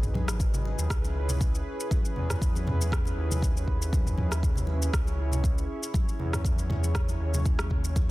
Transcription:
0.00 0.30 B1 medium
0.00 0.87 F#3 medium
0.00 0.87 D#4 medium
0.00 8.10 G#4 medium
0.00 0.87 B4 medium
0.00 mid tom medium
0.00 shaker soft
0.14 mid tom medium
0.14 high conga loud
0.28 0.73 G#1 loud
0.28 cross-stick medium
0.28 muted conga soft
0.28 shaker medium
0.40 kick loud
0.40 shaker medium
0.54 low conga loud
0.54 shaker soft
0.65 muted conga medium
0.78 0.87 D#2 medium
0.78 shaker medium
0.90 1.61 C#2 loud
0.90 8.10 C#4 medium
0.90 8.10 E4 medium
0.90 4.90 B4 medium
0.90 kick loud
0.90 cross-stick medium
0.90 shaker medium
1.04 muted conga medium
1.04 shaker soft
1.29 low conga loud
1.29 shaker medium
1.41 kick loud
1.41 muted conga soft
1.41 shaker medium
1.55 shaker soft
1.80 shaker medium
1.91 kick loud
1.91 muted conga soft
1.91 high conga loud
1.91 shaker medium
2.05 shaker soft
2.16 3.13 E2 medium
2.16 low conga medium
2.30 cross-stick medium
2.30 mid tom medium
2.30 muted conga soft
2.30 shaker medium
2.42 kick loud
2.42 high conga medium
2.42 shaker medium
2.55 high conga medium
2.55 shaker soft
2.67 mid tom medium
2.67 muted conga soft
2.67 low conga medium
2.81 high conga medium
2.81 shaker medium
2.92 kick loud
2.92 cross-stick medium
2.92 shaker medium
3.05 muted conga soft
3.05 shaker soft
3.17 4.89 D#2 medium
3.31 high conga medium
3.31 low conga medium
3.31 shaker medium
3.42 kick loud
3.42 muted conga soft
3.42 shaker medium
3.55 high conga medium
3.55 shaker soft
3.68 kick medium
3.82 shaker medium
3.93 kick loud
3.93 muted conga medium
3.93 high conga medium
3.93 shaker medium
4.07 mid tom medium
4.07 shaker soft
4.17 mid tom medium
4.17 high conga medium
4.31 cross-stick medium
4.31 muted conga soft
4.31 shaker medium
4.43 kick loud
4.43 shaker medium
4.56 low conga medium
4.56 shaker soft
4.67 muted conga medium
4.82 shaker medium
4.93 5.65 C#2 loud
4.93 8.10 C#5 medium
4.93 kick loud
4.93 cross-stick medium
4.93 shaker medium
5.07 muted conga medium
5.07 shaker soft
5.32 low conga medium
5.32 shaker medium
5.43 kick loud
5.43 muted conga soft
5.43 shaker medium
5.58 shaker soft
5.83 shaker medium
5.94 kick loud
5.94 muted conga medium
5.94 high conga loud
5.94 shaker medium
6.09 shaker soft
6.19 7.16 E2 medium
6.19 low conga medium
6.33 cross-stick medium
6.33 mid tom medium
6.33 muted conga soft
6.33 shaker medium
6.45 kick loud
6.45 high conga medium
6.45 shaker medium
6.58 high conga medium
6.58 shaker soft
6.70 mid tom medium
6.70 muted conga medium
6.70 low conga medium
6.83 high conga medium
6.83 shaker medium
6.95 kick loud
6.95 cross-stick medium
6.95 shaker medium
7.09 muted conga medium
7.09 shaker soft
7.20 8.10 D#2 medium
7.34 high conga medium
7.34 low conga loud
7.34 shaker medium
7.46 kick loud
7.46 muted conga soft
7.46 shaker medium
7.59 cross-stick medium
7.59 high conga medium
7.59 shaker soft
7.70 kick medium
7.70 low conga medium
7.84 shaker medium
7.96 kick loud
7.96 muted conga soft
7.96 high conga medium
7.96 shaker medium

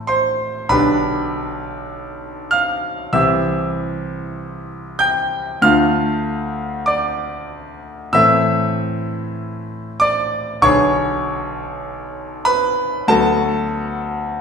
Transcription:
0.00 0.66 A2 medium
0.00 0.67 E3 soft
0.00 0.67 C4 soft
0.00 0.67 E4 soft
0.00 0.74 A4 medium
0.00 0.74 A5 medium
0.07 0.67 C5 medium
0.07 0.70 C6 medium
0.69 3.10 B1 medium
0.69 3.11 D3 medium
0.69 3.11 D4 medium
0.69 3.12 G4 medium
0.69 2.49 B4 medium
0.69 2.53 B5 medium
2.51 3.11 F5 medium
2.51 3.14 F6 medium
3.13 5.60 C2 medium
3.13 5.60 E3 medium
3.13 5.61 C4 medium
3.13 5.61 G4 medium
3.13 4.98 E5 medium
3.13 5.02 E6 medium
4.99 5.60 G5 medium
4.99 5.63 G6 loud
5.62 8.11 D2 medium
5.62 8.11 D3 medium
5.62 8.11 A3 medium
5.62 8.12 F4 medium
5.62 6.85 F5 medium
5.62 6.89 F6 loud
6.86 7.48 D5 medium
6.86 7.51 D6 medium
8.13 10.60 A2 medium
8.13 10.61 E3 medium
8.13 10.61 C4 medium
8.13 10.61 A4 medium
8.13 9.99 E5 medium
8.13 10.02 E6 loud
10.00 10.61 D5 medium
10.00 10.64 D6 loud
10.62 13.05 B1 medium
10.62 13.06 D3 medium
10.62 13.06 B3 medium
10.62 13.07 G#4 medium
10.62 12.44 C#5 medium
10.62 12.48 C#6 loud
12.45 13.06 B4 medium
12.45 13.09 B5 loud
13.08 14.40 D2 medium
13.08 14.40 F#3 medium
13.08 14.40 B3 medium
13.08 14.40 F#4 medium
13.08 14.40 A4 medium
13.08 14.40 A5 loud

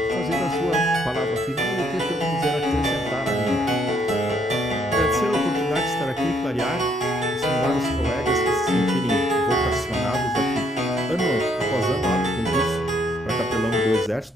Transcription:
0.10 0.30 B2 medium
0.31 0.52 C#3 medium
0.31 0.58 E5 medium
0.52 0.73 D3 medium
0.73 0.99 E3 medium
0.73 0.94 G#5 medium
0.95 1.21 F#5 medium
1.15 1.41 A2 medium
1.36 1.57 E5 medium
1.57 1.78 B2 medium
1.57 1.84 D5 medium
1.79 1.99 C#3 medium
1.99 2.20 D3 medium
1.99 2.26 B4 medium
2.21 2.41 E3 medium
2.42 2.62 D3 medium
2.42 2.68 F#5 medium
2.63 2.83 C#3 medium
2.84 3.04 B2 medium
2.84 3.10 D5 medium
3.06 3.25 A2 medium
3.26 3.46 G#2 medium
3.26 3.52 E5 medium
3.47 3.67 C#3 medium
3.67 3.87 B2 medium
3.67 3.93 F#5 medium
3.88 4.08 A2 medium
4.08 4.29 G#2 medium
4.08 4.34 E5 medium
4.30 4.50 A2 medium
4.50 4.70 B2 medium
4.50 4.76 D5 medium
4.71 4.91 G#2 medium
4.92 5.12 A2 medium
4.92 5.18 C#5 medium
5.13 5.33 B2 medium
5.33 5.54 C#3 medium
5.33 5.59 B4 medium
5.54 5.75 D3 medium
5.75 6.02 E3 medium
5.75 6.57 A4 medium
6.17 6.43 C#3 medium
6.59 6.85 B2 medium
6.59 6.79 E4 medium
6.80 7.00 F#4 medium
7.01 7.27 B2 medium
7.01 7.21 G#4 medium
7.22 7.42 A4 medium
7.42 7.63 D#3 medium
7.42 7.68 B4 medium
7.63 7.89 C#3 medium
7.84 8.10 E4 medium
8.05 8.25 B2 medium
8.26 8.52 A2 medium
8.26 8.46 F#4 medium
8.46 8.66 G#4 medium
8.67 8.93 F#2 medium
8.67 8.87 A4 medium
8.88 9.09 B4 medium
9.09 9.35 C#3 medium
9.09 9.29 A4 medium
9.30 9.50 G#4 medium
9.51 9.77 A2 medium
9.51 9.71 F#4 medium
9.72 9.92 E4 medium
9.93 10.19 B2 medium
9.93 10.13 D#4 medium
10.14 10.34 G#4 medium
10.35 10.61 C#3 medium
10.35 10.56 F#4 medium
10.56 10.76 E4 medium
10.77 11.03 B2 medium
10.77 10.97 D#4 medium
10.97 11.18 E4 medium
11.19 11.45 A2 medium
11.19 11.40 F#4 medium
11.40 11.61 D#4 medium
11.61 11.87 G#2 medium
11.61 11.82 E4 medium
11.82 12.03 F#4 medium
12.03 12.30 F#2 medium
12.03 12.24 G#4 medium
12.24 12.45 A4 medium
12.46 13.28 E2 medium
12.46 12.50 B4 medium
12.53 12.60 C#5 soft
12.59 12.77 B4 medium
12.88 13.14 G#4 medium
13.29 13.56 B2 medium
13.29 13.50 F#4 medium
13.51 13.72 G#4 soft
13.72 13.99 A2 medium
13.72 13.93 A4 soft
13.94 14.06 B4 medium

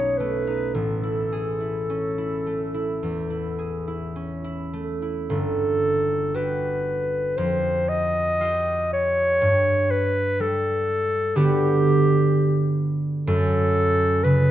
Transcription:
0.00 0.80 B1 soft
0.00 1.88 C#4 soft
0.00 0.46 D#4 soft
0.00 0.80 F#4 soft
0.00 0.19 C#5 soft
0.18 2.45 A3 soft
0.18 0.76 B4 soft
0.47 0.80 D#4 soft
0.74 4.65 A1 soft
0.74 4.16 A4 soft
1.03 1.59 E4 soft
1.32 3.57 G#4 soft
1.61 2.17 E4 soft
1.90 4.15 C#4 soft
2.18 2.73 E4 soft
2.47 4.72 A3 soft
2.74 3.29 E4 soft
3.03 5.33 E2 soft
3.30 3.86 E4 soft
3.59 5.33 G#4 soft
3.88 4.43 E4 soft
4.16 5.33 C#4 soft
4.44 5.01 E4 soft
4.73 5.34 A3 soft
5.02 5.34 E4 soft
5.29 7.41 G1 soft
5.29 6.37 A4 medium
6.34 7.42 F#4 soft
6.34 8.40 G4 soft
6.34 7.39 B4 soft
7.37 9.46 F2 soft
7.37 7.90 C5 medium
7.89 8.92 D#5 medium
8.41 9.46 F4 soft
8.41 11.35 G4 soft
8.93 9.93 C#5 medium
9.42 13.32 G2 soft
9.91 10.42 B4 medium
10.40 13.32 G3 soft
10.40 11.38 A4 medium
11.35 13.32 D3 soft
11.35 13.32 B3 soft
11.35 14.51 F#4 soft
11.35 13.32 G4 soft
11.35 12.81 G4 medium
13.27 14.51 F#2 medium
13.27 14.25 A4 medium
14.23 14.51 C#3 soft
14.23 14.51 B4 medium

